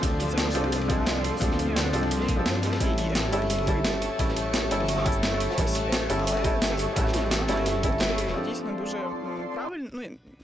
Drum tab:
RD |x-x-x-xxxxx-x-x-|x-x-x-xxx-x-xxxx|x-x-x-xxxxx-x-x-|x-x-x-xxx-x-xxx-|
HH |x-x-x-x-x-x-x-x-|x-x-x-x-x-x-x-x-|x-x-x-x-x-x-x-x-|x-x-x-x-x-x-x-x-|
TB |----------------|----------------|----------------|----------------|
SD |----o-------o---|-o--o----o--o-oo|----o-------o---|-o--o----o--o--o|
BD |o---------o-----|o---------o-----|o---------o-----|o---------o-----|

RD |x-x-x-xxxxx-x-x-|x-x-x-xxx-xxxxx-|----------------|
HH |x-x-x-x-x-x-x-x-|x-x-x-x-x-x-x-x-|----------------|
TB |----------------|----------------|--x--xx--xx---x-|
SD |----o-------o---|-oo-o-o-o---o--o|----------------|
BD |o---------o-----|o---------o-----|----------------|